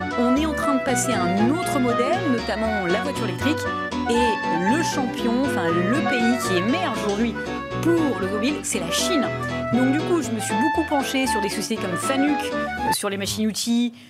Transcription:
Already playing: A4
0.00 A3 D4 F#4 F#5
0.10 E2 E3 B3 E4 G4 B4 E5
0.35 D2 E3 B3 E4 G4
0.51 D5
0.60 C#2 E3 B3 E4 G4 E5
0.86 B1 E3 B3 E4 G4 F#5
1.01 B3 E4 G4 E5
1.11 G#1 C#3 G#3 B3 F4 G#4 A#4 F5
1.37 A#1 C#3 G#3 B3 F4 G#4 G#5
1.53 F5
1.61 B1 C#3 G#3 B3 F4 G#4
1.87 G#1 C#3 G#3 B3 F4 G#4 D#5
2.03 B3 F4 G#4
2.13 A#1 C#3 F#3 A#3 C#4 F#4 C#5
2.38 C#2 C#3 F#3 A#3 C#4 F#4 A#4
2.56 E5
2.63 E2 C#3 F#3 A#3 C#4 F#4 F#5
2.88 F#2 C#3 F#3 A#3 C#4 F#4 C#5
3.03 A#3 C#4 F#4 B4
3.14 B2 F#3 B3 D4 F#4 A4 C#5
3.39 G2 B2 F#3 B3 D4 F#4 B4 C#5
3.64 F#2 B2 F#3 B3 D4 F#4 C#5 D5
3.90 E2 B2 F#3 B3 D4 F#4 B4 C#5
4.06 B3 D4 F#4 C#5 F#5
4.14 D2 B2 G3 B3 D4 G4 C#5 A5
4.18 B4
4.30 muted upright bass stroke
4.40 C#2 B2 G3 B3 D4 G4 B4
4.54 G5
4.66 B1 B2 G3 B3 D4 G4 B4 A5
4.91 C2 B2 G3 B3 D4 G4 B4 G5
5.07 B3 D4 G4 B4
5.18 C#2 C#3 G#3 B3 F4 G#4 B4
5.42 G#1 C#3 G#3 B3 F4 G#4 B4
5.68 B1 C#3 G#3 B3 F4 G#4 D#5
5.92 G#1 C#3 G#3 B3 F4 G#4 C#5
6.06 F4 G#4 F#5
6.10 B3
6.19 F#1 C#3 F#3 A#3 C#4 F#4 A#4
6.31 E5
6.41 A#1 C#3 F#3 A#3 C#4 F#4 D5
6.56 C#5
6.68 A1 E3 G3 C#4 E4 A4
6.94 C#2 E3 G3 C#4 E4 A4
7.09 C#4 E4 G4 A4
7.18 D2 D3 F#3 B3 F#4 A4
7.35 B4
7.44 C#2 D3 F#3 B3 F#4 A4 C#5
7.70 B1 D3 F#3 B3 F#4 A4
7.87 B4
7.96 A1 D3 F#3 B3 F#4 A4 C#5
8.10 B3 F#4 A4
8.21 G1 D3 F#3 B3 D4 G4 D5
8.48 D3 F#3 B3 D4 G4
8.71 D2 D3 F#3 B3 D4 G4
8.88 D5
8.97 D3 F#3 B3 D4 G4 E5
9.11 B3 D4 G4
9.22 E1 E3 F#3 B3 F#4 G#4
9.40 D5
9.48 E3 F#3 B3 F#4 G#4 E5
9.73 B1 E3 F#3 B3 F#4 G#4 F#5
9.99 E3 F#3 B3 F#4 G#4
10.12 B3 F#4 G#4
10.23 A1 C#3 E3 A3 C#4 A4
10.40 G5
10.49 C#3 E3 A3 C#4 A4 A5
10.74 E2 C#3 E3 A3 C#4 A4
10.90 F#5
10.99 C#3 E3 A3 C#4 A4 G5
11.14 A3 C#4 A4
11.24 D2 D3 F#3 A3 C#4 F#4 A5
11.50 D3 F#3 A3 C#4 F#4
11.76 A1 D3 F#3 A3 C#4 F#4 C#5
11.91 D5
12.02 D3 F#3 A3 C#4 F#4 E5
12.16 A3 C#4 F#4 F#5
12.27 E2 E3 B3 D4 G#4 G#5
12.43 B4
12.51 D2 E3 B3 D4 G#4 D5
12.67 F#5
12.77 C#2 E3 B3 D4 G#4 G#5
12.86 A5

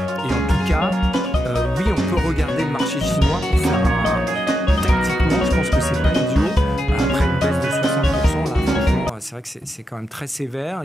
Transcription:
Already playing: F#2 C#4 A#4 C#5
0.08 F4, closed hi-hat
0.18 A#4, closed hi-hat
0.29 C#2 C#4 G#4, snare, closed hi-hat
0.49 F#2 F4 A#4, kick, open hi-hat
0.60 G#4, snare
0.71 A#3, kick, closed hi-hat
0.81 F#3 C#5
0.90 F#3 C#4 A#4, closed hi-hat
1.03 kick, closed hi-hat
1.13 F4 B4, snare, closed hi-hat
1.24 C#5, closed hi-hat
1.34 B1 B2 D#5, kick, snare, closed hi-hat
1.45 closed hi-hat
1.55 B1 D#4 D#5, closed hi-hat
1.65 C#5
1.76 F#4, closed hi-hat
1.85 A#4, kick, closed hi-hat
1.96 F#2 D#4 G#4, snare, closed hi-hat
2.07 closed hi-hat
2.17 B1 F#4 A#4, kick, open hi-hat
2.27 G#4, closed hi-hat
2.38 B3, kick, closed hi-hat
2.48 B2 C#5, snare, closed hi-hat
2.59 B2 D#4 A#4, closed hi-hat
2.79 F#4 B4, snare, closed hi-hat
2.90 C#5
3.01 G#1 B2 D#5, high tom
3.11 floor tom
3.21 F#1 F#2 A#4, kick, crash
3.42 F#4, closed hi-hat
3.53 D#2 F#4, kick
3.64 A#3 D#4, snare, closed hi-hat
3.74 F#2 C#5
3.84 A#1 A#4 C#5, kick, closed hi-hat
4.05 A#1 D#4 D#5, closed hi-hat
4.15 C#5
4.27 F#2 G#4, closed hi-hat
4.36 D#5
4.47 F#4 D#5, snare, closed hi-hat
4.67 C#2 D#4 C#5, kick, open hi-hat
4.78 F#2 D#5, snare
4.88 B1 B2 B3 D#4 A#4, kick, closed hi-hat
4.92 F#4 A#4
5.09 F#4, closed hi-hat
5.20 A#1 F#4, kick
5.30 B3 D#4, snare, closed hi-hat
5.41 B1 C#5
5.50 B1 A#4 B4, kick, closed hi-hat
5.63 snare
5.72 D#2 D#4 D#5, kick, closed hi-hat
5.83 C#5
5.94 F#2 B4, closed hi-hat
6.04 D#5, kick, snare
6.14 B2 F#4 D#5, snare, closed hi-hat
6.36 G#2 D#4 C#5, kick, open hi-hat
6.46 D#5
6.57 C#2 C#3 B4, kick, closed hi-hat
6.78 G#4, closed hi-hat
6.88 B1 G#4, kick
6.99 G#3 C#4, snare, closed hi-hat
7.10 C#3 C#5
7.20 F2 B4, kick, closed hi-hat
7.41 F2 C#4 D#5, closed hi-hat
7.52 C#5
7.62 C#3 B4, closed hi-hat
7.73 D#5
7.83 F4 D#5, snare, closed hi-hat
8.03 G#1 C#4 C#5, kick, open hi-hat
8.14 C#2 D#5
8.24 D#2 D#3 A#4, kick, closed hi-hat
8.45 F#4, closed hi-hat
8.55 C#2 F#4, kick, snare
8.66 F#3 C#4, snare, closed hi-hat
8.75 C#2 C#5
8.87 B1 B2 A#4, kick, closed hi-hat
9.06 D#2

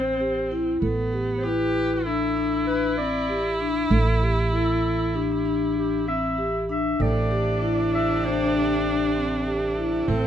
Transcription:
Already playing: A1 C4 C5
0.20 G4
0.51 E4
0.82 A1 B3 A4
1.13 G4
1.37 C5
1.44 E4 G4 B4
2.05 D4 E4 A4
2.37 D4
2.67 B4
2.97 C4 D5
3.29 G4
3.60 D4
3.90 A1 A4
4.22 G4
4.52 E4 A4
5.14 D4 G4
5.45 D4
5.78 G4
6.08 C4 E5
6.38 G4
6.69 D4 E5
6.99 A1 C3 A3 D4 G4 A4 D5
7.31 G4
7.62 E4
7.94 E5
8.23 D4 C5
8.54 D4 G4
9.16 C4
9.47 G4
9.78 E4
10.08 A1 C4 A4

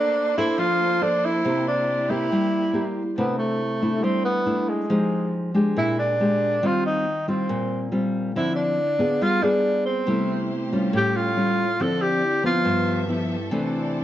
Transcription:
Already playing: A#3 D4 A4 C5
0.38 D4 E4 A4 C5
0.58 F3 F4
1.01 D4 A4 C5
1.25 E4
1.45 C3 A#3 E4 G4
1.68 D4
2.09 A#3 E4 G4
2.32 G3
2.73 A#3 E4 G4
3.18 C3 A3 B3 D4 E4
3.39 A3
3.82 A3 D4 E4
4.04 G3 C4
4.25 B3
4.46 A3 D4 E4
4.69 G#3
4.90 F3 G#3 D#4 G4
5.54 G#3 D4 G4
5.77 A#2 E4
5.99 D4
6.20 G#3 D4 G4
6.62 D#3 G3 C4 F4
6.86 D#4
7.28 G3 C4 F4
7.49 A#2
7.92 G3 C4 F4
8.36 D3 F3 C4 E4
8.56 D4
8.99 B3 F4 G#4
9.22 G3 F4
9.42 B3 D4 F4 G#4
9.86 C4
10.06 C3 G3 A3 E4 G4 C5
10.72 G3 C#4 F4
10.93 A2 G4 C#5
11.17 F4
11.37 G3 C#4 F4
11.79 D3 F3 C4 E4 A4 D5
12.02 G4
12.43 F3 B3 F4
12.64 G2 B3 G4 A4 E5
13.08 F3 B3 E4
13.50 C3 E3 A3 C4 D4 E4 D5

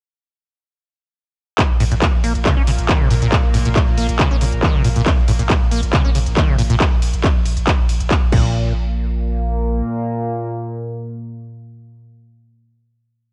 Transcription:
1.58 A#2 A#3, kick, clap, closed hi-hat
1.70 A#1
1.80 A#1 A2, open hi-hat, ride
1.92 A#1 A#2, closed hi-hat
2.02 A#2, kick, clap, closed hi-hat
2.13 A#1
2.24 A#1 A#3, open hi-hat, ride
2.35 A#1, closed hi-hat
2.45 C#3, kick, clap, closed hi-hat
2.57 A#1 C#4
2.67 A#1 C#3, open hi-hat, ride
2.78 A#1, closed hi-hat
2.89 D#3, kick, clap, closed hi-hat
3.00 A#1 C3
3.10 A#1 A#2, open hi-hat, ride
3.22 A#1 A#2, closed hi-hat
3.32 A#2, kick, clap, closed hi-hat
3.44 A#1
3.54 A#1 A2, open hi-hat, ride
3.65 A#1 A#2, closed hi-hat
3.76 A#2, kick, clap, closed hi-hat
3.87 A#1
3.98 A#1 A#3, open hi-hat, ride
4.09 A#1, closed hi-hat
4.19 C#3, kick, clap, closed hi-hat
4.31 A#1 C#4
4.41 A#1 C#3, open hi-hat, ride
4.52 A#1, closed hi-hat
4.63 D#3, kick, clap, closed hi-hat
4.74 A#1 C3
4.84 A#1 A#2, open hi-hat, ride
4.96 A#1 A#2, closed hi-hat
5.06 A#2, kick, clap, closed hi-hat
5.17 A#1
5.28 A#1 A2, open hi-hat, ride
5.39 A#1 A#2, closed hi-hat
5.50 A#2, kick, clap, closed hi-hat
5.61 A#1
5.71 A#1 A#3, open hi-hat, ride
5.83 A#1, closed hi-hat
5.93 C#3, kick, clap, closed hi-hat
6.05 A#1 C#4
6.15 A#1 C#3, open hi-hat, ride
6.26 A#1, closed hi-hat
6.37 D#3, kick, clap, closed hi-hat
6.48 A#1 C3
6.58 A#1 A#2, open hi-hat, ride
6.70 A#1 A#2, closed hi-hat
6.80 kick, clap, closed hi-hat
6.92 A#1
7.02 A#1, open hi-hat, ride
7.13 A#1, closed hi-hat
7.24 kick, clap, closed hi-hat
7.35 A#1
7.45 A#1, open hi-hat, ride
7.57 A#1, closed hi-hat
7.67 kick, clap, closed hi-hat
7.79 A#1
7.89 A#1, open hi-hat, ride
8.00 A#1, closed hi-hat
8.11 kick, clap, closed hi-hat
8.22 A#1
8.32 A#1 A#2 A#3, kick, crash

